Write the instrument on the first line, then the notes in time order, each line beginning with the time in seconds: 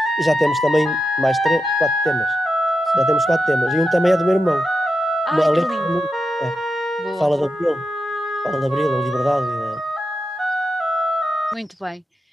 oboe
0.06 A#5
0.46 B5
0.68 A#5
0.85 G#5
1.25 G5
1.45 A#5
1.64 G#5
2.05 F#5
2.46 E5
2.86 E5
3.26 F#5
3.67 G#5
3.86 F#5
4.05 E5
4.46 D#5
4.65 F#5
4.86 E5
5.26 D#5
5.69 C#5
6.12 A#4
6.55 A#4
7.41 G#4
8.70 C#5
9.13 D#5
9.76 D#5
9.97 G#5
10.39 F#5
10.80 E5
11.22 D#5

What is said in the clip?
e já temos também mais três, quatro temas. Já temos quatro temas. E um também é do meu irmão. Ai, uma que lindo. É. Fala de Abril. Fala de Abril, da liberdade e da... Muito bem.